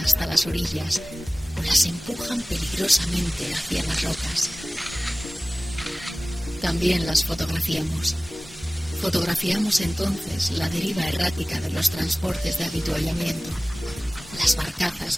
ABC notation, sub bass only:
X:1
M:4/4
L:1/16
Q:1/4=98
K:Bbphr
V:1 name="Sub bass" clef=bass
E,,2 z F,,3 z2 E,,3 F,, z4 | B,,,2 z B,,,3 z2 B,,,3 C,, z4 | B,,,2 z C,,3 z2 B,,,3 C,,3 B,,,2 | E,,2 z E,,3 z2 E,,3 F,, z4 |
E,,2 z F,,3 z2 E,,3 F,,3 E,,2 | B,,,2 z B,,,3 z2 B,,,3 C,, z4 |]